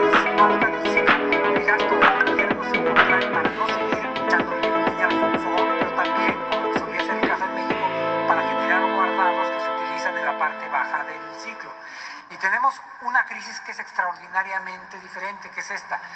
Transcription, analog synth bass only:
0.03 0.10 A1 medium
0.38 0.45 A1 medium
0.50 0.57 A1 medium
0.85 0.93 A1 loud
0.97 1.04 A1 medium
1.32 1.40 A1 medium
1.44 1.52 A1 medium
1.80 1.87 A1 medium
1.92 1.99 A1 medium
2.27 2.34 A1 medium
2.39 2.46 A1 medium
2.74 2.82 A1 medium
2.86 2.93 A1 medium
3.69 3.76 A1 loud
3.81 3.88 A1 medium
4.16 4.23 E1 loud
4.28 4.35 A1 medium
4.63 4.71 A1 medium
4.75 4.82 A1 medium
5.10 5.18 A1 medium
5.22 5.30 A1 medium
7.23 7.36 A1 loud
7.70 8.61 A1 medium

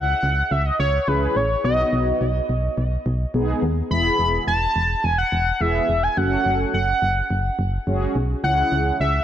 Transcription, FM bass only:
0.00 0.15 C#2 loud
0.23 0.43 C#2 medium
0.51 0.71 C#2 loud
0.80 0.99 C#2 loud
1.08 1.28 C#2 loud
1.36 1.56 A1 medium
1.64 1.84 B1 loud
1.93 2.13 B1 loud
2.21 2.41 B1 loud
2.49 2.69 B1 medium
2.78 2.97 B1 medium
3.06 3.26 B1 loud
3.34 3.54 B1 loud
3.63 3.82 D#2 medium
3.91 4.11 E1 loud
4.19 4.39 E1 medium
4.47 4.67 E1 medium
4.76 4.96 E1 loud
5.04 5.24 E1 loud
5.32 5.52 E1 loud
5.61 5.81 E1 loud
5.89 6.09 E1 medium
6.17 6.37 F#1 loud
6.46 6.65 F#1 loud
6.74 6.94 F#1 loud
7.02 7.22 F#1 loud
7.31 7.50 F#1 loud
7.59 7.79 F#1 loud
7.87 8.07 F#1 loud
8.15 8.35 B1 medium
8.44 8.64 C#2 loud
8.72 8.92 C#2 medium
9.00 9.20 C#2 medium

